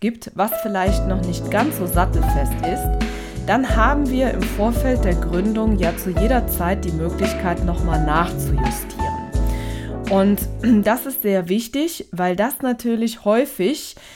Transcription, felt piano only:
0.52 0.86 E5 medium
0.87 2.27 E5 medium
2.23 2.29 G5 medium
2.28 2.65 G#5 medium
2.63 3.73 F#5 loud
3.69 4.79 E5 medium
4.75 5.42 D5 medium
6.16 7.21 E5 loud
7.22 7.95 E5 medium
7.93 8.60 F#5 medium
8.58 8.64 A5 medium
8.64 8.72 G#5 medium
8.99 11.42 A5 loud

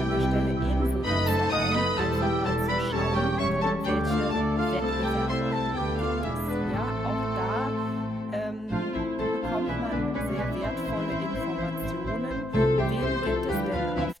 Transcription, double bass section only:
0.10 0.51 C2 medium
0.57 0.98 C2 medium
1.04 1.45 F#1 medium
1.52 1.93 F#1 medium
1.99 2.40 E1 medium
2.45 2.86 E1 medium
2.93 3.34 E1 medium
3.40 3.81 E1 medium
3.87 4.28 D2 medium
4.34 4.75 D2 medium
4.82 5.72 C2 medium
5.76 6.24 D2 soft
6.24 6.73 E1 soft
6.75 8.48 A1 soft
8.71 8.79 A1 soft
8.95 9.03 A1 soft
9.19 9.27 A1 soft
9.43 9.51 A1 soft
9.68 9.76 B1 soft
9.92 10.00 B1 soft
10.16 10.24 B1 soft
10.40 10.48 B1 soft
10.64 10.72 A1 soft
10.87 10.95 A1 soft
11.11 11.19 A1 soft
11.34 11.42 A1 soft
11.58 11.66 A1 soft
11.82 11.90 A1 soft
12.05 12.13 A1 soft
12.31 12.39 A1 soft
12.54 12.62 C2 soft
12.78 12.86 C2 soft
13.01 13.09 C2 soft
13.25 13.33 C2 soft
13.49 13.57 D2 medium
13.73 13.81 D2 medium
13.96 14.04 D2 medium

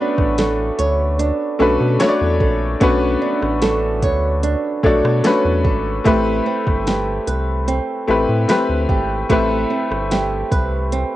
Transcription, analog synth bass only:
0.18 0.71 A1 medium
0.79 1.31 D2 loud
1.60 1.77 B1 loud
1.80 1.98 B2 loud
2.21 2.42 E2 medium
2.40 2.76 A#1 loud
2.81 3.16 B1 loud
3.42 4.04 A1 loud
4.03 4.55 D2 loud
4.84 5.01 B1 loud
5.04 5.22 B2 loud
5.45 5.66 E2 medium
5.65 6.00 G#1 medium
6.06 6.41 A1 loud
6.67 7.19 G1 medium
7.27 7.80 C2 medium
8.08 8.26 A1 loud
8.29 8.46 A2 loud
8.69 8.87 D2 medium
8.89 9.24 G#1 medium
9.30 9.65 A1 loud
9.91 10.43 G1 loud
10.52 11.04 C2 medium

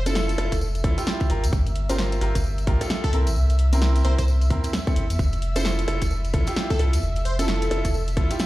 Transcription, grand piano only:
0.06 0.36 E4 medium
0.06 0.36 F4 medium
0.06 0.36 A4 medium
0.38 0.51 E4 medium
0.38 0.51 F4 medium
0.38 0.51 A4 loud
0.84 0.96 E4 medium
0.84 0.96 F4 medium
0.84 0.96 A4 loud
0.98 1.28 E4 medium
0.98 1.28 F4 medium
0.98 1.28 G4 loud
1.30 1.42 F4 medium
1.30 1.42 G4 medium
1.30 1.42 A#4 loud
1.89 2.19 F4 medium
1.89 2.19 G4 medium
1.89 2.19 A#4 medium
2.21 2.34 F4 loud
2.21 2.34 G4 medium
2.21 2.34 A#4 loud
2.67 2.79 F4 medium
2.67 2.79 G4 medium
2.67 2.79 A#4 loud
2.81 3.11 F4 medium
2.81 3.11 G4 medium
2.81 3.11 A4 loud
3.13 3.26 C4 medium
3.13 3.26 E4 medium
3.13 3.26 A#4 medium
3.73 4.02 C4 medium
3.73 4.02 E4 medium
3.73 4.03 A#4 medium
4.05 4.17 C4 medium
4.05 4.17 E4 medium
4.05 4.17 A#4 loud
4.50 4.68 C4 medium
4.50 4.68 E4 medium
4.50 4.68 A#4 medium
4.87 5.03 C4 medium
4.87 5.03 E4 medium
4.87 5.03 A4 medium
5.56 5.86 E4 medium
5.56 5.86 F4 medium
5.56 5.86 A4 medium
5.88 6.00 E4 loud
5.88 6.00 F4 medium
5.88 6.00 A4 loud
6.34 6.45 E4 medium
6.34 6.45 F4 medium
6.34 6.45 A4 loud
6.47 6.77 E4 medium
6.47 6.77 F4 medium
6.47 6.77 G4 loud
6.80 6.92 E4 medium
6.80 6.92 F4 medium
6.80 6.92 A4 loud
7.39 7.69 E4 medium
7.39 7.69 F4 medium
7.39 7.69 A4 medium
7.71 7.84 E4 loud
7.71 7.84 F4 medium
7.71 7.84 A4 loud
8.17 8.29 E4 medium
8.17 8.29 F4 medium
8.17 8.29 A4 loud
8.31 8.46 E4 medium
8.31 8.46 F4 medium
8.31 8.46 G4 loud

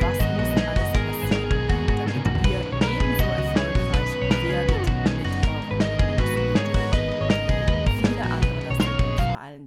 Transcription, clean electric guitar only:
0.01 0.19 G#4 medium
0.20 0.37 F#4 medium
0.39 0.56 F#4 medium
0.57 0.75 G#4 medium
0.76 0.94 F#4 medium
0.94 1.22 A#4 loud
1.22 1.32 B4 medium
1.32 1.51 A#4 medium
1.50 1.69 G#4 medium
1.69 1.87 F#4 medium
1.88 2.06 F#4 medium
2.06 2.25 G#4 medium
2.25 2.44 F#4 medium
2.44 2.71 B4 loud
2.72 2.81 C#5 medium
2.81 3.00 A#4 loud
3.00 3.19 G#4 medium
3.19 3.37 F#4 medium
3.38 3.56 F#4 medium
3.57 3.75 G#4 medium
3.75 3.94 F#4 medium
3.94 4.20 B4 loud
4.22 4.31 C#5 medium
4.31 4.50 A#4 medium
4.49 4.68 G#4 medium
4.68 4.86 F#4 medium
4.87 5.06 F#4 medium
5.06 5.24 G#4 medium
5.25 5.43 F#4 medium
5.43 5.70 A#4 loud
5.71 5.80 B4 medium
5.80 5.99 A#4 loud
5.99 6.18 G#4 medium
6.18 6.36 F#4 medium
6.37 6.55 F#4 medium
6.55 6.74 G#4 medium
6.74 6.93 F#4 medium
6.93 7.19 B4 loud
7.21 7.30 C#5 medium
7.31 7.49 A#4 medium
7.49 7.68 G#4 medium
7.68 7.86 B4 medium
7.87 8.06 A#4 medium
8.05 8.24 G#4 medium
8.24 8.43 F#4 medium
8.42 8.69 B4 loud
8.71 8.80 C#5 medium
8.80 8.99 A#4 medium
8.99 9.17 G#4 medium
9.17 9.35 F#4 medium

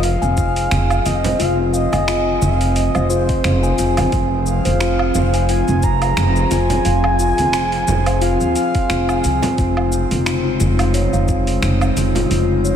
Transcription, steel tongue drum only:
0.03 0.21 F5 medium
0.22 0.36 G#5 medium
0.37 1.04 F4 medium
1.24 1.33 C5 medium
1.39 1.58 F4 loud
1.74 1.92 F5 medium
1.93 2.06 G#5 loud
2.08 2.75 F4 medium
2.95 3.04 C5 medium
3.10 3.28 F4 medium
3.44 3.62 F5 medium
3.63 3.77 G#5 medium
3.78 4.45 F4 medium
4.65 4.74 C5 loud
4.81 4.99 F4 loud
5.15 5.33 F5 medium
5.34 5.47 G#5 loud
5.49 6.16 F4 medium
6.36 6.45 C5 medium
6.51 6.69 F4 medium
6.85 7.03 F5 medium
7.04 7.18 G#5 loud
7.19 7.86 F4 medium
8.07 8.15 C5 loud
8.22 8.40 F4 loud
8.56 8.74 G#5 medium
8.90 9.08 F4 medium
9.08 9.22 G#5 medium
9.42 9.56 F4 medium
9.57 10.24 F4 medium
10.45 10.59 F4 medium
10.60 10.78 F4 medium
10.94 11.12 C#5 medium
11.13 11.27 F5 loud
11.28 11.95 F4 medium
12.15 12.29 F4 medium
12.30 12.48 F4 loud
12.64 12.76 C#5 medium

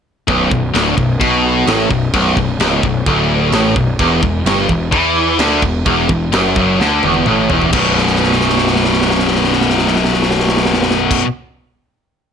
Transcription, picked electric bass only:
0.28 0.50 B0 loud
0.52 0.73 B0 medium
0.74 0.96 D1 medium
0.97 1.19 B0 medium
1.21 1.64 B1 medium
1.67 1.89 A1 loud
1.90 2.12 B0 medium
2.14 2.35 B0 medium
2.37 2.58 B0 medium
2.59 2.81 C#1 loud
2.83 3.05 B0 medium
3.06 3.49 D1 medium
3.52 3.74 A1 loud
3.76 3.97 B0 medium
3.99 4.21 E1 medium
4.23 4.44 E1 medium
4.45 4.67 G1 medium
4.69 4.91 E1 medium
4.92 5.36 E2 medium
5.39 5.61 D2 loud
5.63 5.84 E1 medium
5.86 6.08 E1 loud
6.10 6.31 E1 medium
6.33 6.55 F#1 medium
6.56 6.78 F#1 medium
6.79 7.01 D2 medium
7.03 7.25 E1 loud
7.26 7.48 A1 loud
7.49 7.72 E1 medium
7.74 11.15 B0 medium

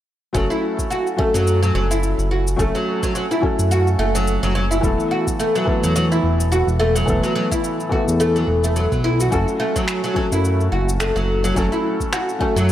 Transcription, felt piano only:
0.33 1.15 F#3 medium
0.33 1.15 A3 medium
0.33 1.16 C#4 medium
0.33 1.17 F#4 medium
0.37 1.17 A4 medium
1.16 2.55 F#3 medium
1.16 2.56 A3 medium
1.16 2.56 C#4 medium
1.16 2.57 F#4 medium
1.16 2.57 A4 medium
2.56 3.39 F#3 medium
2.56 3.39 A3 medium
2.56 3.40 C#4 medium
2.56 3.40 F#4 medium
2.56 3.41 A4 medium
3.40 4.79 F#3 medium
3.40 4.80 A3 medium
3.40 4.80 C#4 medium
3.40 4.81 F#4 medium
3.44 4.81 A4 medium
4.81 5.63 E3 medium
4.81 5.64 A3 medium
4.81 5.64 B3 medium
4.81 5.65 E4 medium
4.81 5.65 A4 medium
5.65 7.03 E3 medium
5.65 7.04 A3 medium
5.65 7.04 B3 medium
5.65 7.05 E4 medium
5.65 7.05 A4 medium
7.06 7.88 E3 medium
7.06 7.88 A3 medium
7.06 7.89 B3 medium
7.06 7.89 E4 medium
7.10 7.90 A4 loud
7.89 9.28 E3 medium
7.89 9.28 A3 medium
7.89 9.29 B3 medium
7.89 9.29 E4 medium
7.93 9.30 A4 medium
9.30 10.12 F#3 medium
9.30 10.13 A3 medium
9.30 10.13 C#4 medium
9.30 10.14 F#4 medium
9.30 10.14 A4 loud
10.14 11.52 F#3 medium
10.14 11.53 A3 medium
10.14 11.53 C#4 medium
10.14 11.54 F#4 medium
10.18 11.54 A4 medium
11.54 12.37 F#3 medium
11.54 12.37 A3 medium
11.54 12.38 C#4 medium
11.54 12.38 F#4 medium
11.58 12.39 A4 loud
12.39 12.72 F#3 medium
12.39 12.72 A3 medium
12.39 12.72 C#4 medium
12.39 12.72 F#4 medium
12.39 12.72 A4 medium

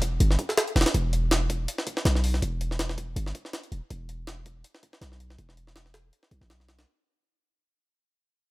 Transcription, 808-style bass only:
0.00 0.19 E1 medium
0.20 0.37 G1 loud
0.76 0.85 E1 medium
0.94 1.67 E1 loud
2.05 2.41 B1 loud
2.42 3.15 E1 loud
3.16 3.33 G1 loud
3.72 3.81 E1 medium
3.91 4.63 E1 loud
5.01 5.37 B1 loud
5.39 6.11 E1 loud
6.31 6.40 B1 medium
6.41 6.51 A1 medium
6.49 6.85 B1 medium

